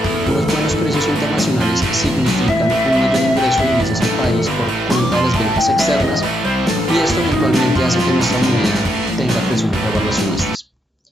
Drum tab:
CC |----------------|x---------------|----------------|----------------|
HH |o-o-o-o-o-o-o-o-|--o-o-o-o-o-o-o-|o-o-o-o-o-o-o-o-|o-o-o-o-o-o-o-o-|
SD |----o-------o---|----o-------o---|----o-------o---|----o-------oo--|
BD |o-o---o---------|o-o---o---------|o-o---o---------|o-o---o---------|

CC |----------------|x---------------|
HH |o-o-o-o---------|--o-o-o-o-o-o-o-|
SD |----o---o-ooo-oo|----oo------o---|
BD |o-o---o---------|o-------o-o---o-|